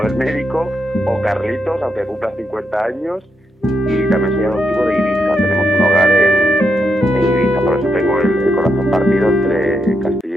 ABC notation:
X:1
M:4/4
L:1/16
Q:1/4=73
K:Cm
V:1 name="Clarinet"
c12- c2 z2 | G4 e4 d6 c2 | =B4 G4 G6 z2 |]
V:2 name="Grand piano"
C,,4 G,,12 | C,, E G, E G E G, E G,, E G, E G E G, E | C,, F G, F D F G, F C,, D G, F D F G, F |]